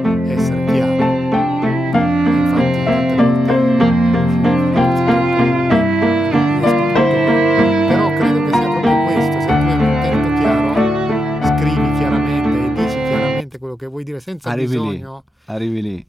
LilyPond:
<<
  \new Staff \with { instrumentName = "Cello" } { \time 3/4 \key g \dorian \tempo 4 = 95 a8 c'4. d'8 e'8 | d'4 c'4 bes4~ | bes4 d'8 f'4. | e'4 d'8 f'8 e'4~ |
e'4 d'8 f'8 e'4 | d'8 c'8 d'4 fis'8 e'8 | d'2 c'4 | }
  \new Staff \with { instrumentName = "Grand piano" } { \time 3/4 \key g \dorian c''4 r8 a''8 g''4 | f''4. e''8 d''8 c''8~ | c''4 r8 g''8 f''4 | e''4. d''8 c''8 bes'8~ |
bes'4 r8 bes''8 g''4 | fis''4. e''8 d''4 | fis''2 r4 | }
  \new Staff \with { instrumentName = "Grand piano" } { \clef bass \time 3/4 \key g \dorian <f, c'>8 c8 c'8 c8 c'8 c8 | f,8 c'8 c8 c'8 c8 c'8 | f,8 c8 c'8 c8 c'8 c8 | g,8 bes8 d8 bes8 d8 bes8 |
g,8 d8 bes8 d8 bes8 d8 | d,8 a8 a,8 a8 a,8 a8 | d,8 a,8 a8 a,8 a8 a,8 | }
  \new Staff \with { instrumentName = "Viola" } { \time 3/4 \key g \dorian a8 a8 a8 a8 a8 a8 | bes8 bes8 bes8 bes8 bes8 bes8 | bes8 bes8 bes8 bes8 bes8 bes8 | bes8 bes8 bes8 bes8 bes8 bes8 |
bes8 bes8 bes8 bes8 bes8 bes8 | a8 a8 a8 a8 a8 a8 | a8 a8 a8 a8 a8 a8 | }
>>